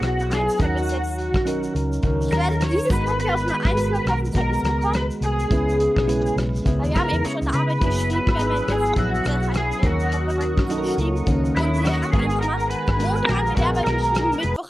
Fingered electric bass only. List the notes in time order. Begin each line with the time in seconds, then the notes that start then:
0.01 B1
0.60 D#2
1.34 B1
1.75 C#2
2.04 C#2
2.31 D#2
2.90 G#1
3.65 G#1
4.05 B1
4.35 B1
4.63 C#2
5.21 C2
5.50 C#2
5.96 B1
6.36 B1
6.65 C#2
6.84 D#2
7.12 E2
7.24 muted fingered electric bass stroke
7.42 C#2
7.54 C#3
7.81 F#1
8.27 G#1
8.67 G#1
8.96 A#1
9.25 B1
9.83 D#2
10.57 B1
10.98 C#2
11.27 C#2
11.55 D#2
12.13 G#1
12.87 G#1
13.29 A#1
13.57 A#1
13.86 B1
14.44 F1